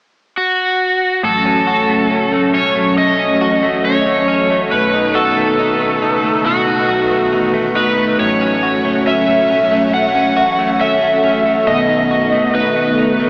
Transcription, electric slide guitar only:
0.37 F#4
1.25 A4
2.54 C#5
2.98 D#5
3.85 C#5
4.71 B4
5.15 A4
6.46 F#4
7.77 B4
8.20 C#5
9.07 E5
9.94 F#5
10.81 E5
11.67 D#5
12.55 B4

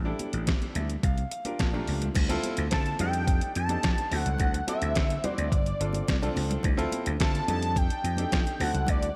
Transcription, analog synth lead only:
2.73 A5
3.01 G5
3.57 A5
4.13 F#5
4.69 E5
5.24 D5
7.21 A5
7.49 A5
7.77 G5
8.61 F#5
8.89 D5

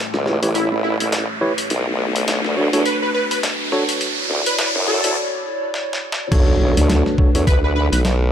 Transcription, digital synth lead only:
0.55 E4
0.84 E4
1.00 E4
2.86 B4
3.02 B4
3.14 B4
3.31 B4
4.47 B4
4.59 B4
4.87 A4
7.47 B4
7.64 B4
7.76 B4
7.92 B4

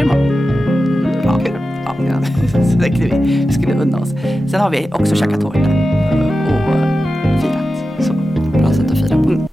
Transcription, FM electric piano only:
0.10 C#3 F3 G#3 C#4
0.66 C#3 F3 G#3 C4
1.23 C#3 F3 G#3 C4
1.98 C#3 F3 G#3 C4
2.53 C#3 F3 G#3 C4
3.10 C#3 F3 G#3 C#4
3.66 C#3 F3 G#3 C4
4.23 C#3 F3 G#3 C4
4.98 D#3 G3 A#3 C4
5.54 D#3 G3 A#3 C4
6.10 D#3 G3 A#3 D#4
6.66 D#3 G3 A#3 C4
7.23 D#3 G3 A#3 C4
7.98 D#3 G3 A#3 C4
8.53 D#3 G3 A#3 C4
9.10 D#3 G3 A#3 D#4

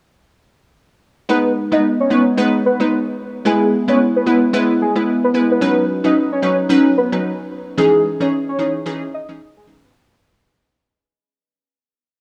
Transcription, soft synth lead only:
1.30 B4
1.73 D#5
2.00 C#5
2.12 C#5
2.66 B4
3.46 G#4
3.89 C#5
4.16 B4
4.28 B4
4.82 G#4
5.24 B4
5.51 B4
5.63 B4
6.05 D#5
6.32 C#5
6.43 C#5
6.97 B4
7.79 G#4
8.21 C#5
8.49 C#5
8.60 C#5
9.14 D#5
9.56 G#4
9.84 B4

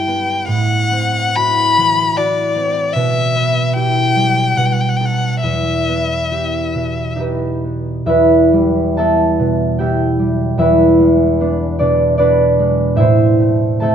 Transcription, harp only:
Already playing: G2 G3 E4 G4
0.07 B3
0.48 A2
0.92 C4
1.37 E4 F#4
1.77 E3
2.17 E4 F#4
2.56 C4
2.95 B2
3.35 B3
3.76 E4 G4
4.16 G3
4.57 B2
5.00 D#4 A4
5.43 E2
5.88 B3
6.31 E4 G4
6.74 B2
7.16 D#4 E4 G4 D#5
7.20 B4
7.64 B3
8.06 E2 E4 B4 E5
8.53 G3
8.97 B3 E4 A4 E5 A5
9.39 B2
9.79 B3 E4 G4 E5 G5
10.19 G3
10.58 E2 E4 B4 E5
10.99 G#3
11.40 B3 D4
11.79 B2 D4 D5
12.18 B3 D4 B4 D5
12.59 G#3
12.96 A2 E4 E5
13.00 C5
13.40 A3
13.80 A3 C4 A4 E5 A5

